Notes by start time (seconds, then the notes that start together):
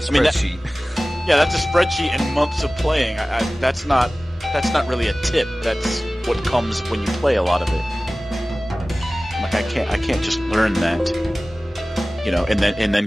Already playing: D2 B4
0.14 kick, ride
0.35 B1, kick, ride
0.75 ride
0.96 E1 A5, snare, ride
1.36 E1 G5, ride
1.47 kick
1.57 E1, kick, ride
1.97 E1, ride
2.18 D2 A5, snare, ride
2.58 E5, kick, ride
2.79 B1 E5, kick, ride
3.18 ride
3.39 E1, snare, ride
3.79 E1, ride
3.91 kick
4.01 E1, kick, ride
4.40 E1 G5, ride
4.63 D2, snare, ride
4.83 E5
5.02 B4, kick, ride
5.23 A#1, kick, ride
5.62 A4, ride
5.84 snare, ride
6.24 G4, ride
6.35 kick
6.44 E1 G4, kick, ride
6.83 E1, ride
7.05 D2, snare, ride
7.46 A5, ride
7.67 A#1, kick, ride
7.88 snare
8.07 E5, kick, snare, ride
8.31 snare
8.50 high tom
8.70 mid tom
8.80 floor tom
8.89 E1, kick, crash
9.03 B5
9.12 A#5
9.24 A5
9.29 E1, ride
9.33 G5
9.44 E5
9.50 D2, snare, ride
9.54 D5
9.66 B4
9.75 A4
9.86 G4
9.91 kick, ride
9.96 E4
10.12 B1 E4, kick, ride
10.53 snare, ride
10.74 E1, snare, ride
11.14 E1, ride
11.25 kick
11.35 E1, kick, ride
11.74 E1 E5, ride
11.96 D2, snare, ride
12.18 D5
12.36 E5, kick, ride
12.58 B1, kick, ride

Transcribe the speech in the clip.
spreadsheet. I mean, that, yeah, that's a spreadsheet and months of playing. I, I, that's not that's not really a tip. That's what comes when you play a lot of it. I'm like, I can't I can't just learn that, you know, and then and then